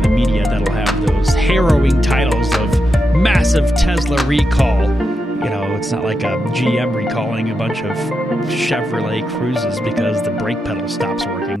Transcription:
<<
  \new Staff \with { instrumentName = "Synth pluck" } { \time 4/4 \key bes \major \tempo 4 = 145 <a a' f''>4 f''4. a'8 f''4 | bes4 f''4. bes'8 f''4 | bes4 f''4. bes'8 f''4 | a4 f''4. a'8 f''4 |
a4 f''4. a'8 f''4 | bes4 f''4. bes'8 f''4 | bes4 f''4. bes'8 f''4 | }
  \new Staff \with { instrumentName = "Clean electric guitar" } { \time 4/4 \key bes \major c''4 r4. a'8 a'8 c''8 | f'4 a'8 bes'4. d''8 c''8 | d''4 r4. bes'8 bes'8 g'8 | f'4 a'8 a'4. c''8 bes'8 |
c''4 r4. a'8 a'8 c''8 | f'4 a'8 bes'4. d''8 c''8 | d''4 r4. bes'8 bes'8 g'8 | }
  \new Staff \with { instrumentName = "Ambient pad" } { \time 4/4 \key bes \major << { <c ees a ees'>1 | <bes d'>1~ | <bes d'>1 | <c ees a ees'>1~ |
<c ees a ees'>1 | <bes d'>1~ | <bes d'>1 | } \\ { f1~ | f1~ | f1 | f1~ |
f1 | f1~ | f1 | } >> }
  \new Staff \with { instrumentName = "808-style bass" } { \clef bass \time 4/4 \key bes \major f,,2~ f,,8 f,,8 f,,4 | bes,,2~ bes,,8 bes,,8 bes,,4 | bes,,2~ bes,,8 bes,,8 bes,,4 | r1 |
r1 | r1 | r1 | }
  \new DrumStaff \with { instrumentName = "Drums" } \drummode { \time 4/4 <hh bd>8 hh8 hh8 <hh ss>8 <hc hh>8 <hh bd>8 <hh bd>4 | <hh bd>8 hh8 hh8 <hh ss>8 <hc hh>8 <hh bd>8 <hh bd>4 | <hh bd>8 hh8 hh8 <hh ss>16 hh16 <hc hh>8 <hh bd>8 <hh bd>4 | r4 r4 r4 r4 |
r4 r4 r4 r4 | r4 r4 r4 r4 | r4 r4 r4 r4 | }
>>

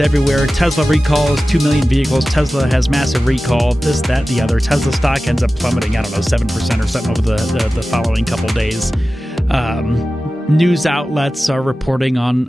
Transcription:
<<
  \new Staff \with { instrumentName = "Supersaw synth" } { \time 4/4 \key ees \major \tempo 4 = 135 aes'16 aes'16 r16 aes'16 aes'16 c'''16 aes'16 aes'16 ees'''16 aes'16 aes'16 ees'''16 aes'16 aes'16 ees'''16 aes'16 | r1 | r1 | r1 |
r1 | r1 | r1 | }
  \new Staff \with { instrumentName = "Analog synth pad" } { \clef bass \time 4/4 \key ees \major <c ees aes d'>16 <c ees aes d'>16 <c ees aes d'>8 <c ees aes d'>8 <c ees aes d'>8 <c ees aes d'>16 <c ees aes d'>8 r16 <c ees aes d'>8 <c ees aes d'>8 | <ees g bes g'>16 <ees g bes g'>16 <ees g bes g'>8 <ees g bes g'>8 <ees g bes g'>8 <ees g bes g'>16 <ees g bes g'>8 r16 <ees g bes g'>8 <ees g bes g'>8 | <ees g bes g'>16 <ees g bes g'>16 <ees g bes g'>8 <ees g bes g'>8 <ees g bes g'>8 <ees g bes g'>16 <ees g bes g'>8 r16 <ees g bes g'>8 <ees g bes g'>8 | <f aes c' g'>16 <f aes c' g'>16 <f aes c' g'>8 <f aes c' g'>8 <f aes c' g'>8 <f aes c' g'>16 <f aes c' g'>8 r16 <f aes c' g'>8 <f aes c' g'>8 |
<f aes c' g'>16 <f aes c' g'>16 <f aes c' g'>8 <f aes c' g'>8 <f aes c' g'>8 <f aes c' g'>16 <f aes c' g'>8 r16 <f aes c' g'>8 <f aes c' g'>8 | <ees g bes g'>1~ | <ees g bes g'>1 | }
  \new Staff \with { instrumentName = "Analog synth bass" } { \clef bass \time 4/4 \key ees \major r8 aes,,16 aes,,16 r16 aes,,16 r16 aes,,16 r8 aes,,16 aes,,16 r16 aes,16 r16 aes,,16 | r8 ees,16 ees,16 r16 ees,16 r16 ees,16 r8 ees,16 ees,16 r16 ees,16 r16 ees,16 | r8 ees,16 ees,16 r16 ees,16 r16 ees,16 r8 ees,16 ees,16 r16 ees,16 r16 ees,16 | r8 f,16 f,16 r16 f,16 r16 f,16 r8 f,16 f,16 r16 f,16 r16 f,16 |
r8 f,16 f,16 r16 f,16 r16 f,16 r8 f,16 f,16 r16 f,16 r16 f,,16 | ees,16 r8. ees,2 r4 | r1 | }
  \new DrumStaff \with { instrumentName = "Drums" } \drummode { \time 4/4 <hh bd tamb>16 <hh tamb>16 <hho tamb>16 <hh tamb>16 <hc hh bd tamb>16 hh16 <hho tamb>16 <hh tamb>16 <hh bd tamb>16 hh16 <hho tamb>16 <hc hh tamb>16 <hc hh bd tamb>16 <hh tamb>16 <hho tamb>16 <hh tamb>16 | <hh bd>16 hh16 hho16 hh16 <hc hh bd>16 hh16 hho16 hh16 <hh bd>16 hh16 hho16 hh16 <hc hh bd>16 hh16 hho16 hh16 | <hh bd>16 hh16 hho16 hh16 <hc hh bd>16 hh16 hho16 hh16 <hh bd>16 hh16 hho16 <hc hh>16 <hc hh bd>16 hh16 hho16 hh16 | <hh bd>16 hh16 hho16 hh16 <hc hh bd>16 hh16 hho16 hh16 <hh bd>16 hh16 hho16 hh16 <hc hh bd>16 hh16 hho16 hh16 |
<hh bd>16 hh16 hho16 hh16 <hc hh bd>16 hh16 hho16 hh16 <hh bd>16 hh16 hho16 <hc hh>16 <hc hh bd>16 hh16 hho16 hh16 | bd4 bd4 r4 r4 | r4 r4 r4 r4 | }
>>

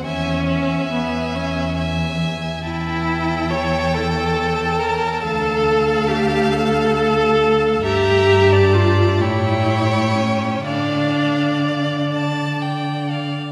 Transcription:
<<
  \new Staff \with { instrumentName = "Violin" } { \time 6/8 \key cis \phrygian \tempo 4. = 46 gis''8 gis''4. gis''4 | \key d \minor a''2.~ | a''2. | bes''8. a''8. g''4. |
f''4. a''8 g''8 f''8 | }
  \new Staff \with { instrumentName = "Violin" } { \time 6/8 \key cis \phrygian e''8 e''4. e''4 | \key d \minor g''2. | f''2. | e''8. d''8. cis''4. |
d''2~ d''8. r16 | }
  \new Staff \with { instrumentName = "Viola" } { \time 6/8 \key cis \phrygian cis'4 b8 cis'8 r4 | \key d \minor e'4 cis''8 a'4 bes'8 | a'4 g'8 a'4. | g'4 f'8 e'4 cis'8 |
d'4. r4. | }
  \new Staff \with { instrumentName = "Cello" } { \clef bass \time 6/8 \key cis \phrygian e,4. e,4. | \key d \minor e,2. | d,2. | g,4. a,4. |
d2. | }
>>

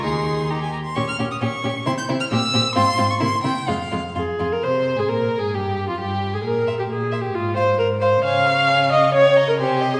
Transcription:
<<
  \new Staff \with { instrumentName = "Violin" } { \time 2/4 \key ees \mixolydian \tempo 4 = 133 c'''4 bes''16 aes''16 bes''16 c'''16 | \key f \minor des'''16 f'''8 ees'''16 des'''4 | c'''16 g'''8 f'''16 e'''4 | c'''8. des'''16 c'''8 g''8 |
f''4 r4 | c''8. aes'16 \tuplet 3/2 { bes'4 aes'8 } | g'8. f'16 g'8. aes'16 | r8 c'''8 r8 c'''8 |
r8 c'''8 r8 c'''8 | \key des \lydian aes''8 des'''8 aes''8 des'''8 | g''8 bes''8 aes''8 c'''8 | }
  \new Staff \with { instrumentName = "Viola" } { \time 2/4 \key ees \mixolydian ees'4 ees'8 r8 | \key f \minor des'8 des'8 des'8 des'8 | c'8 c'8 c'8 c'8 | c'8 c'8 bes8 bes8 |
aes8 aes8 aes'8. bes'16 | c''8. aes'16 \tuplet 3/2 { bes'4 aes'8 } | g'8. f'16 g'8. aes'16 | bes'8. g'16 \tuplet 3/2 { aes'4 g'8 } |
f'8 c''8 bes'8 c''8 | \key des \lydian f''4. ees''8 | des''8. bes'16 g'8. aes'16 | }
  \new Staff \with { instrumentName = "Violin" } { \time 2/4 \key ees \mixolydian aes'4 g'8 r8 | \key f \minor g'8 g'8 g'8 g'8 | e'8 e'8 g'8 g'8 | f'8 f'8 e'8 e'8 |
f'8 f'8 f'8 f'8 | c''8. aes'16 \tuplet 3/2 { bes'4 aes'8 } | g'8. f'16 g'8. aes'16 | r8 e''8 r8 e''8 |
r8 f''8 r8 f''8 | \key des \lydian des''8 f''8 des''8 f''8 | des''8 ees''8 c''8 ees''8 | }
  \new Staff \with { instrumentName = "Cello" } { \clef bass \time 2/4 \key ees \mixolydian ees,4. r8 | \key f \minor bes,8 bes,8 bes,8 bes,8 | c8 c8 bes,8 bes,8 | aes,8 aes,8 c8 c8 |
f,8 f,8 f,8 f,8 | c8. aes,16 \tuplet 3/2 { bes,4 aes,8 } | g,8. f,16 g,8. aes,16 | bes,4 bes,4 |
aes,4 aes,4 | \key des \lydian des2~ | des4 c4 | }
>>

